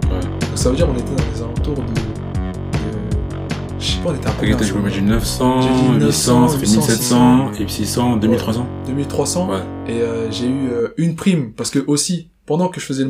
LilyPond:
<<
  \new Staff \with { instrumentName = "Picked electric bass" } { \clef bass \time 4/4 \key fis \major \tempo 4 = 155 fis,,8 fis,,8 fis,,8 fis,,8 fis,,4 fis,,4 | fis,,8 fis,,8 fis,,8 fis,,8 fis,8 fis,,8 dis,8 ais,,8 | fis,,8 fis,,8 fis,,8 fis,,8 fis,8 fis,,8 ais,,8 b,,8 | b,,8 b,,8 b,,8 b,,8 b,8 b,,8 gis,8 dis,8 |
b,,8 b,,8 b,,8 b,,8 b,8 b,,8 gis,8 eis,,8 | fis,,1~ | fis,,1 | }
  \new DrumStaff \with { instrumentName = "Drums" } \drummode { \time 4/4 <hh bd>8 hh8 <hh sn tamb>8 <hh bd>8 <hh bd>8 hh8 <hh bd sn tamb>8 hh8 | <hh bd>8 hh8 <hh sn tamb>8 hh8 <hh bd>8 hh8 <hh bd sn tamb>8 hh8 | <hh bd>8 hh8 <hh sn tamb>8 hh8 <hh bd>8 hh8 <hh bd sn tamb>8 <hh bd>8 | r4 r4 r4 r4 |
r4 r4 r4 r4 | r4 r4 r4 r4 | r4 r4 r4 r4 | }
>>